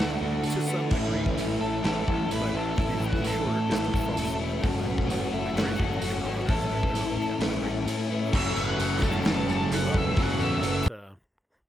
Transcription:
Already playing: D2 D3 A3 F#4 A4 B4 E5 F#5 E6
0.00 D4 F#4, snare
0.20 D2 A3 D4 F#4 A4
0.43 D3 A3 D4 F#4 A4, open hi-hat, tambourine
0.67 A3 D4 F#4 B4
0.90 A1 A2 E3 A3 C#4 E4 A4 C#6, kick, crash
1.13 D2 B4
1.26 kick, snare
1.37 A1 A2 E3 A3 C#4 E4, open hi-hat, tambourine
1.61 A1 A4
1.82 A1 A2 E3 A3 C#4 E4 A4 B4, snare, open hi-hat
2.06 A1 A3 C#4 E4 A4, kick
2.30 A1 E3 A3 C#4 E4 A4 B4, open hi-hat, tambourine
2.52 A1 A3 C#4 E4 B4
2.56 A4
2.75 A1 A2 E3 A3 C#4 E4 A4, kick, open hi-hat
2.98 A1 F#4 B4
3.13 kick, snare
3.21 A1 A2 E3 A3 C#4 E4, open hi-hat, tambourine
3.27 A4
3.46 A2 A4
3.70 A1 A2 E3 A3 C#4 E4 B4, snare, open hi-hat
3.92 A1 A3 C#4 E4 A4, kick
4.16 E1 E3 A3 C#4 E4 A4, open hi-hat, tambourine
4.39 A3 C#4 E4 B4
4.62 F#1 F#2 C#3 F#3 A3 C#4 F#4 A4 C#5, kick, open hi-hat
4.85 B1 B4
4.98 kick, snare
5.06 F#1 F#2 C#3 F#3 A3 C#4 F#4, tambourine
5.10 F#3, open hi-hat
5.31 F#1 E4 A4
5.53 F#1 F#3 A3 C#4 F#4 B4, open hi-hat
5.58 snare
5.76 F#1 A3 C#4 F#4 A4, kick
5.82 F#3
6.00 F#1 F#3 A3 C#4 F#4 A4, open hi-hat, tambourine
6.24 G#1 A3 C#4 F#4 B4
6.29 F#3
6.47 A1 A2 E3 A3 C#4 E4 A4 E5 B5, kick, open hi-hat
6.70 A1 B4
6.83 kick
6.94 A1 A2 E3 A3 C#4 E4, open hi-hat, tambourine
7.16 A2 A4
7.39 A1 A2 E3 A3 C#4 E4 B4, snare, open hi-hat
7.62 A1 A3 C#4 E4 A4
7.86 A2 E3 A3 C#4 E4 A4, open hi-hat, tambourine
8.10 A3 C#4 E4 B4
8.32 F#1 F#2 C#3 F#3 A3 C#4 F#4 A4 E5 F#5 C#6, kick, crash, tambourine
8.46 tambourine
8.55 F#1 C#4 F#4 A4 B4, tambourine
8.60 F#5
8.78 F#1 F#3 C#4 F#4 A4, open hi-hat, tambourine
9.02 C#4 F#4 A4 A5, kick, tambourine
9.16 tambourine
9.24 F#1 F#3 C#4 F#4 A4 B4, snare, open hi-hat, tambourine
9.30 A5
9.47 F#1 C#4 F#4 A4, tambourine
9.51 A5
9.70 F#1 F#3 C#4 F#4 A4, open hi-hat, tambourine
9.74 A4 F#5
9.93 E1 C#4 F#4 A4 B4, kick
9.97 E5
10.16 F#1 F#2 C#3 F#3 C#4 F#4 A4, kick, open hi-hat, tambourine
10.23 F#5
10.29 tambourine
10.38 E2 C#4 F#4 A4 B4, tambourine
10.43 E5
10.62 F#1 F#3 C#4 F#4 A4, open hi-hat, tambourine
10.69 E5
10.85 A4

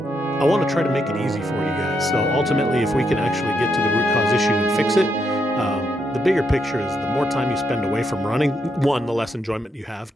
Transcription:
0.04 C#3 E3 G#4 C#5
0.71 F#3 C#4 E5
1.05 G#2 E3
1.40 F#2 D#3 D#4 F#5
1.75 C#3
2.09 D#3 F#4
2.46 E2 G#3
2.81 G#2 D#3 G#4 G#5
3.18 F#2
3.56 E2 G#3
3.94 F#2
4.33 G#2
4.73 A2
5.13 G#2 C4 D#5
5.55 F#2
5.97 C#2 C#4 G#4 F5

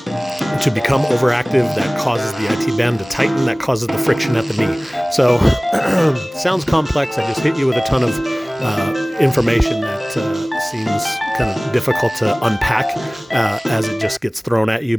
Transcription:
0.06 F2, cowbell, high conga, low conga, long guiro
0.41 F2 D4 F4 G4, cowbell, high conga, low timbale, short guiro
0.58 short guiro
0.75 A#2, cowbell, high conga, long guiro
0.93 F2, high conga
1.10 D4 F4 A4, cowbell, high conga, short guiro
1.28 short guiro
1.45 F2, cowbell, high conga, low conga, long guiro
1.62 high conga
1.79 F2 D4 F4 A4, cowbell, high conga, low timbale, short guiro
1.98 short guiro
2.15 C3, cowbell, high conga, long guiro
2.32 G2
2.50 E4 G4 C5, cowbell, high conga, short guiro
2.68 short guiro
2.84 G2, cowbell, high conga, low conga, long guiro
3.19 G2 E4 G4 C5, cowbell, high conga, low timbale, short guiro
3.37 short guiro
3.89 C3 E4 G4 C5, high conga, high timbale, long guiro
4.06 C3 E4 G4 C5, high conga, high timbale, long guiro
4.23 C3 E4 G4 C5, high conga, high timbale, long guiro
4.58 C3 E4 G4 C5, high conga, high timbale
4.93 F2 F5, high conga
5.28 F4 A4 C5 D5, high conga, short guiro
5.45 E5, short guiro
5.63 A2 F5, high conga, long guiro
5.80 C5, high conga
5.97 C3 F4 A4 C5 D5, high conga, short guiro
6.15 C5, short guiro
6.33 F2, high conga, long guiro
6.51 high conga
6.68 F4 A4 C5, high conga, short guiro
6.85 A4, short guiro
7.03 A2 A4, high conga, long guiro
7.20 A#4
7.37 C3 F4 A4 C5, high conga, short guiro
7.55 short guiro
7.72 A2 E5, high conga, long guiro
7.90 high conga
8.07 E4 A4 C5, high conga, short guiro
8.24 D5, short guiro
8.42 C3 E5, high conga, long guiro
8.59 C5, high conga
8.77 E2 E4 A4 C5 D5, high conga, short guiro
8.95 C5, short guiro
9.12 A2, high conga, long guiro
9.29 high conga
9.46 E4 A4 D5, high conga, short guiro
9.64 E5, short guiro
9.82 C3 D5, high conga, long guiro
10.01 C5
10.16 C3 E4 A4 C5, high conga, short guiro
10.34 short guiro
10.51 F2 A5, high conga, long guiro
10.86 F4 A4 C5 F5, high conga, short guiro
11.04 G5, short guiro
11.21 A2 A5, high conga, long guiro
11.40 E5
11.56 C3 F4 A4 D5, high conga, short guiro
11.74 short guiro
11.90 F2 A5, high conga, long guiro
12.25 F4 A4 C5 F5, high conga, short guiro
12.44 G5, short guiro
12.61 A2 A5, high conga, long guiro
12.80 F5
12.95 C3 F4 A4 C5, high conga, short guiro
13.13 short guiro
13.30 A2 E5, high conga, long guiro
13.65 E4 A4 C5, high conga, short guiro
13.83 D5, short guiro
14.00 C3 E5, high conga, long guiro

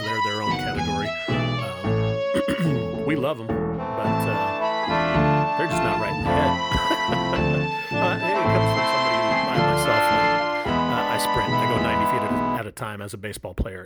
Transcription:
0.06 B5
0.46 F#1 F#2 D#3 F#3 B3 F#4 F#5
0.73 E2 E3 G#3 B3 G#4
0.77 G#5
1.05 E5
1.28 B1 B2 E3 G#3 B3 G#4
1.33 D5
1.59 C#5
1.83 A1 A2 E3 A3 C#4 A4
2.65 E1 E2 E3 A3 C#4 A4
2.93 A1 A2 E3 A3 C#4 A4
3.49 E1 E2 E3 A3 C#4 A4
3.77 E3 A3 C4
4.04 A1 A2 E3 A3 C4 A4 A5
4.32 D4
4.60 E4 B5
4.82 G#4
4.86 E1 E2 E3 A3 C4 D4 F4 A4
5.14 D2 D3 F3 A3 F4 A5
5.44 D4
5.70 A1 A2 D3 F3 A3 F4
5.99 E4
6.03 D2
6.11 D#2
6.19 E2
6.25 F2 C3 F3 A3 D4 F4 B5
6.53 F3 A3 C4
7.08 C2 C3 F3 A3 F4
7.34 D2 C3 D3 F3 A3 D4 A5
7.91 A1 A2 C3 F3 A3 D4
8.22 E4
8.26 D4
8.33 A3 C4 E4
8.37 D6
8.44 A1 A2 C3 E3 A3 E4 C6
8.75 A3 C4 E4
9.27 E1 E2 C3 E3 A3 E4 G#4
9.54 D2 D3 F3 A3 D4 F4 C6
9.58 A4
9.83 D4 F4 A4
10.09 A1 A2 D3 F3 A3 F4
10.40 F4
10.65 E2 E3 G#3 B3 E4 G#4 B5
10.95 G#3 B3 D4
11.46 B1 B2 E3 G#3 B3 G#4
11.51 G#3 B3 E4
11.75 E2 E3 G#3 B3 G#4
12.29 B1 B2 E3 G#3 B3 G#4

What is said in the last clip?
They're their own category. Um, we love them, but uh, they're just not right in the head. uh, it comes from somebody who I myself like. Uh, I sprint. I go 90 feet at a, at a time as a baseball player.